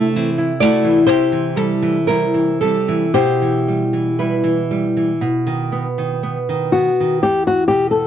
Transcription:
0.00 1.03 C3 medium
0.00 0.29 A3 medium
0.00 0.16 D4 medium
0.00 0.57 A4 medium
0.00 0.56 E5 loud
0.16 0.52 E3 medium
0.16 0.62 C4 medium
0.38 0.75 E4 medium
0.60 0.98 A3 medium
0.60 1.09 E4 medium
0.60 1.05 F#4 medium
0.60 1.06 D5 loud
0.84 1.08 E3 medium
1.07 3.10 C3 medium
1.07 2.03 E4 medium
1.07 1.57 G4 medium
1.07 2.03 C5 loud
1.32 1.72 E3 medium
1.56 1.97 G3 medium
1.56 3.14 A4 medium
1.82 2.23 E3 medium
2.07 2.50 G3 medium
2.07 2.57 E4 medium
2.07 2.58 A#4 medium
2.34 2.76 E3 medium
2.61 3.04 G3 medium
2.61 3.11 C4 medium
2.61 3.12 A4 medium
2.88 3.14 E3 medium
3.14 5.16 B2 medium
3.14 4.14 E4 medium
3.14 6.68 G4 medium
3.14 4.13 C5 loud
3.42 3.82 E3 medium
3.68 4.08 G3 medium
3.93 4.33 E3 medium
4.19 4.59 G3 medium
4.19 6.69 E4 medium
4.19 6.69 B4 medium
4.44 4.84 E3 medium
4.71 5.11 G3 medium
4.97 5.21 E3 medium
5.21 7.18 B2 medium
5.47 5.86 D#3 medium
5.72 6.11 B3 medium
5.98 6.37 D#3 medium
6.23 6.63 B3 medium
6.49 6.89 D#3 medium
6.72 7.13 B3 medium
6.72 7.18 F#4 medium
7.00 7.23 D#3 medium
7.23 8.07 E2 medium
7.23 7.44 G4 medium
7.47 7.67 F#4 medium
7.68 8.07 B2 soft
7.68 7.89 G4 medium
7.91 8.07 A4 medium

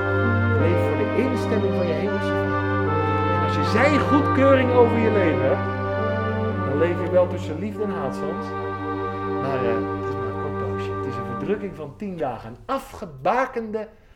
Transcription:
0.00 2.02 G2 soft
0.00 0.23 G3 soft
0.00 0.58 D4 soft
0.00 0.62 F4 medium
0.00 0.58 C5 soft
0.23 0.60 A#3 soft
0.59 1.32 A3 soft
0.59 0.95 C4 soft
0.59 1.69 D#4 medium
0.59 1.31 C5 soft
0.97 2.04 C4 soft
1.32 2.04 G3 soft
1.32 1.68 D#5 soft
1.69 2.05 D#5 soft
2.05 7.36 G2 soft
2.05 2.85 G3 soft
2.05 2.83 D4 medium
2.05 2.87 D4 soft
2.05 2.45 D5 soft
2.46 2.86 C5 soft
2.87 3.27 D#3 soft
2.87 3.68 C4 soft
2.87 3.69 A4 medium
2.87 3.66 C5 soft
3.28 4.53 F3 soft
3.68 4.09 D#4 soft
3.68 4.53 G4 medium
3.68 4.52 A#4 soft
4.10 4.53 D4 soft
4.53 5.45 F#3 soft
4.53 5.47 C4 soft
4.53 5.49 D#4 medium
4.53 4.99 A4 soft
5.00 5.47 C5 soft
5.47 5.97 G3 soft
5.47 6.50 C4 soft
5.47 7.13 D4 soft
5.47 6.51 D5 soft
5.98 6.52 A3 soft
6.52 7.41 F#3 soft
6.52 7.41 D4 soft
6.52 7.41 A4 soft
7.74 11.41 G2 soft
7.74 11.41 G3 soft
7.74 11.43 D4 soft
7.74 11.42 G4 soft
7.74 11.42 A#4 soft

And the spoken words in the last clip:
Leef voor de instemming van je hemelse vader. En als je zijn goedkeuring over je leven hebt, dan leef je wel tussen liefde en haat soms. Maar uh, het is maar een kort poosje. Het is een verdrukking van tien dagen. Een afgebakende